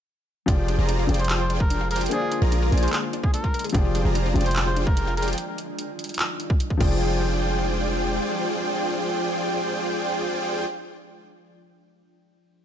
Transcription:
0.46 F1 D3 F3 G#3 D4 F4 G4 G#4 C5 D5 G5, kick, closed hi-hat
0.58 F4
0.68 D4, closed hi-hat
0.79 F1 F4 G#4 C5 D5 A#5
0.89 D4, closed hi-hat
0.99 F4
1.07 F1 F3 D4 F4 G#4 C5 D5 G5, closed hi-hat
1.11 D5, closed hi-hat
1.19 G4 C5, closed hi-hat
1.24 closed hi-hat
1.30 G4, clap, closed hi-hat
1.40 F4 C5
1.50 D4, closed hi-hat
1.60 A#4 D5, kick
1.70 D4, closed hi-hat
1.81 F4
1.91 G#4 A#4, closed hi-hat
1.96 closed hi-hat
2.01 G4, closed hi-hat
2.06 A#3 F4, closed hi-hat
2.11 A#3 D4 G#4 C5 D5, closed hi-hat
2.22 F4
2.32 D4, closed hi-hat
2.42 A#1 F4 G#4 A#4 D5 A#5
2.52 D4, closed hi-hat
2.62 F4
2.70 A#1 A#3 D4 F4 G#4 A#4 C5 D5 G#5, closed hi-hat
2.74 D5, closed hi-hat
2.83 G#4 C5, closed hi-hat
2.88 closed hi-hat
2.93 G#4 C5, clap, closed hi-hat
3.03 F4
3.13 D4, closed hi-hat
3.23 G#4 F5, kick
3.34 D4 A#4, closed hi-hat
3.44 F4, kick
3.54 A#4, closed hi-hat
3.59 closed hi-hat
3.64 G#4, closed hi-hat
3.69 F3, closed hi-hat
3.74 F1 F3 D4 F4 G4 G#4 C5 D5 G5, kick, closed hi-hat
3.85 F4
3.95 D4, closed hi-hat
4.05 F1 F4 G#4 C5 D5 A#5
4.15 D4, closed hi-hat
4.26 F4
4.34 F1 F3 D4 F4 G#4 C5 D5 G5, closed hi-hat
4.41 closed hi-hat
4.46 G4 C5, closed hi-hat
4.51 closed hi-hat
4.56 G4, clap, closed hi-hat
4.66 F4 C5
4.76 D4, closed hi-hat
4.87 A#4 D5, kick
4.97 D4, closed hi-hat
5.07 F4
5.17 G#4 A#4, closed hi-hat
5.23 closed hi-hat
5.28 G4, closed hi-hat
5.33 closed hi-hat
5.38 closed hi-hat
5.58 closed hi-hat
5.79 closed hi-hat
5.99 closed hi-hat
6.04 closed hi-hat
6.09 closed hi-hat
6.14 closed hi-hat
6.19 clap, closed hi-hat
6.40 closed hi-hat
6.50 kick
6.60 closed hi-hat
6.70 kick
6.77 F1 F3 G#3 D4 F4 G#4 C5 D5 G5, kick, crash
6.82 G#4 D5

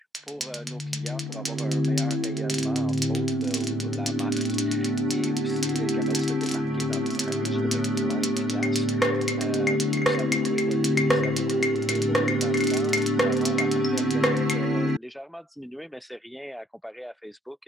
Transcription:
0.15 D3, closed hi-hat
0.22 A3
0.28 closed hi-hat
0.41 closed hi-hat
0.54 closed hi-hat
0.61 E4
0.67 closed hi-hat
0.80 closed hi-hat
0.93 closed hi-hat
1.03 C4, closed hi-hat
1.09 G4
1.19 closed hi-hat
1.32 closed hi-hat
1.45 closed hi-hat
1.59 closed hi-hat
1.72 closed hi-hat
1.85 closed hi-hat
1.98 closed hi-hat
2.11 closed hi-hat
2.23 A2, closed hi-hat
2.37 closed hi-hat
2.50 closed hi-hat
2.54 closed hi-hat
2.58 closed hi-hat
2.63 closed hi-hat
2.76 B3, closed hi-hat
2.89 closed hi-hat
2.93 closed hi-hat
2.98 closed hi-hat
3.02 closed hi-hat
3.15 D4, closed hi-hat
3.28 closed hi-hat
3.41 closed hi-hat
3.44 closed hi-hat
3.48 closed hi-hat
3.51 closed hi-hat
3.54 closed hi-hat
3.57 closed hi-hat
3.61 closed hi-hat
3.64 closed hi-hat
3.67 closed hi-hat
3.80 closed hi-hat
3.93 closed hi-hat
4.06 closed hi-hat
4.19 closed hi-hat
4.32 D3, closed hi-hat
4.37 closed hi-hat
4.41 closed hi-hat
4.45 closed hi-hat
4.50 closed hi-hat
4.54 closed hi-hat
4.58 closed hi-hat
4.71 closed hi-hat
4.76 E4
4.85 closed hi-hat
4.98 closed hi-hat
5.11 C4, closed hi-hat
5.24 closed hi-hat
5.37 closed hi-hat
5.50 closed hi-hat
5.56 closed hi-hat
5.63 closed hi-hat
5.69 closed hi-hat
5.76 closed hi-hat
5.89 closed hi-hat
6.02 closed hi-hat
6.06 closed hi-hat
6.11 closed hi-hat
6.15 closed hi-hat
6.19 closed hi-hat
6.24 closed hi-hat
6.28 closed hi-hat
6.41 A2, closed hi-hat
6.43 closed hi-hat
6.46 closed hi-hat
6.49 B3, closed hi-hat
6.51 closed hi-hat
6.54 closed hi-hat
6.80 closed hi-hat
6.93 closed hi-hat
7.03 D4, closed hi-hat
7.10 closed hi-hat
7.15 closed hi-hat
7.19 closed hi-hat
7.24 closed hi-hat
7.28 closed hi-hat
7.32 closed hi-hat
7.45 closed hi-hat
7.71 closed hi-hat
7.84 closed hi-hat
7.97 closed hi-hat
8.10 closed hi-hat
8.24 closed hi-hat
8.37 closed hi-hat
8.50 D3, closed hi-hat
8.63 closed hi-hat, claves
8.76 closed hi-hat
8.89 closed hi-hat
9.02 C4, cross-stick, closed hi-hat, claves
9.21 closed hi-hat
9.28 closed hi-hat, claves
9.40 E4, closed hi-hat
9.54 closed hi-hat
9.67 closed hi-hat, claves
9.80 closed hi-hat
9.93 closed hi-hat, claves
9.97 claves
10.02 claves
10.06 cross-stick, closed hi-hat, claves
10.10 claves
10.15 claves
10.19 closed hi-hat
10.32 closed hi-hat, claves
10.45 closed hi-hat
10.58 A2, closed hi-hat, claves
10.71 closed hi-hat
10.84 closed hi-hat
10.97 closed hi-hat, claves
11.10 D4, cross-stick, closed hi-hat
11.23 claves
11.37 closed hi-hat
11.48 B3, closed hi-hat
11.63 closed hi-hat, claves
11.76 closed hi-hat
11.82 closed hi-hat
11.89 closed hi-hat, claves
11.95 closed hi-hat
12.02 closed hi-hat
12.15 cross-stick, closed hi-hat
12.28 closed hi-hat, claves
12.41 closed hi-hat
12.54 closed hi-hat, claves
12.57 closed hi-hat
12.61 closed hi-hat, claves
12.64 closed hi-hat
12.67 D3, closed hi-hat, claves
12.70 closed hi-hat
12.74 closed hi-hat, claves
12.77 closed hi-hat
12.80 closed hi-hat
12.84 C4, closed hi-hat
12.89 closed hi-hat
12.93 closed hi-hat, claves
12.98 closed hi-hat
13.02 closed hi-hat
13.06 closed hi-hat
13.19 cross-stick, closed hi-hat, claves
13.32 E4, closed hi-hat
13.37 closed hi-hat
13.41 closed hi-hat
13.45 closed hi-hat
13.58 closed hi-hat, claves
13.72 closed hi-hat
13.85 claves
13.98 closed hi-hat
14.11 closed hi-hat
14.24 cross-stick, closed hi-hat, claves
14.37 closed hi-hat
14.50 closed hi-hat, claves
14.76 A2

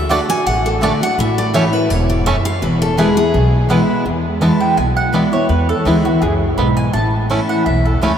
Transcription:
Already playing: D2 E5
0.09 D3 A3 D4 F#4 D5 F#5 A5
0.29 D4 F#4 G#5
0.46 A1 A2 F#5
0.66 A4
0.81 D3 A3 D4 F#4 D5 A5
1.01 D4 F#4 F#5
1.18 A1 A2 E5
1.38 D5
1.54 E3 A3 C#4 E4 C#5 A5
1.73 C#4 E4 B4
1.90 E1 G#2 C#5
2.10 D5
2.26 F#2 A3 C#4 E4 C#5 E5 A5
2.45 F5
2.62 E1 E2 B4
2.82 A4
2.97 E3 G#3 B3 E4 G#4 B4 G#5
3.17 B3 E4 G#4
3.34 B1 B2
3.69 E3 G#3 B3 E4 B4 G#5
4.05 E2
4.41 E3 G#3 B3 E4 A5
4.60 G5
4.77 B1 B2 G#5
4.97 F#5
5.13 E3 G#3 B3 E4 D5
5.32 B3 E4 C#5
5.49 E2 B4
5.69 A4
5.85 D2 E3 G#3 B3 E4 G#4
6.05 B3 E4 F#4
6.22 C#2 F#2 G#4
6.57 B1 G#2 B3 E4 B5
6.77 G#5
6.93 A1 A2 A5
7.29 E3 A3 C#4 E4
7.49 F#5
7.66 B1 E2 E5
7.85 A4
8.02 C#2 E3 A3 C#4 E4 C#5

